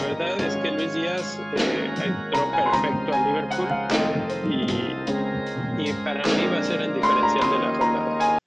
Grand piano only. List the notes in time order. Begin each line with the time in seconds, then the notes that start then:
Already playing: F3 G3 C#4 A#4 C5 C#5 D#5 F5
0.39 F3 G#3 C#4
1.55 F#3 A#3 C#4
2.34 A#5
2.53 G#5
2.66 C6
2.72 D#3 F3 C4 A#5
3.12 G#5
3.51 F#5
3.71 F5
3.90 D#3 A3 C4 D#5
4.29 C5
5.07 C#3 G#3 C4
6.24 D3 G#3 C4
7.03 C6
7.23 A#5
7.40 F3 F#3 C#4 C6
7.81 A#5
8.20 G#5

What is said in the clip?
verdad es que Luis Díaz eh, entró perfecto al Liverpool y, y para mí va a ser el diferencial de la jornada.